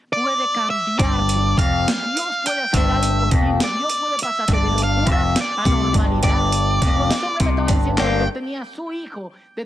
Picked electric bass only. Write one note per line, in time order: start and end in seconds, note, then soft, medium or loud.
1.00 1.54 G1 medium
1.57 1.85 F1 medium
2.74 3.29 G1 medium
3.32 3.60 F1 medium
4.48 5.03 G1 medium
5.07 5.34 F1 medium
5.65 5.93 C2 medium
5.95 6.22 G1 medium
6.23 6.78 G1 medium
6.82 7.09 F1 medium
7.40 7.68 C2 medium
7.69 7.97 G1 medium
8.00 8.26 G1 medium